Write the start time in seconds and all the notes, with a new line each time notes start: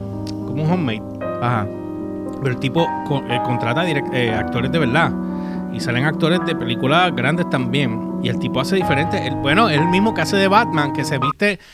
Already playing: G#1 G3
0.13 D#4
0.41 G3
0.68 C4
0.96 G3
1.21 F3 C5 D#5
1.48 G3
1.74 D#4
2.00 G3
2.26 C4
2.53 G3
2.77 D#4 G5 A#5
3.05 G3
3.30 D#4 D#5 G#5
3.59 G3
3.83 F3
4.06 G3
4.28 E2 D5 F#5
4.55 F#3
4.80 E4
5.05 F#3
5.29 D4
5.55 F#3
5.80 E3
6.07 F#3
6.32 E4 F#5 D6
6.38 E6 G#6
6.57 F#3
6.84 D4
7.09 F#3
7.34 E4
7.60 F#3
7.85 E4
8.10 F#3
8.33 E3
8.57 F#3
8.81 G#1 D#5 G#5
9.06 D#3
9.31 D#4
9.56 D#3
9.78 C4 G5 A#5
10.04 D#3
10.28 C#3
10.51 D#3
10.76 D#4
10.99 D#3
11.22 C4 C6 D#6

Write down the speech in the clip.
como un homemade, Ajá. pero el tipo co- eh, contrata direct- eh, actores de verdad. Y salen actores de películas grandes también. Y el tipo hace diferente. el- bueno, es el mismo que hace de Batman, que se viste.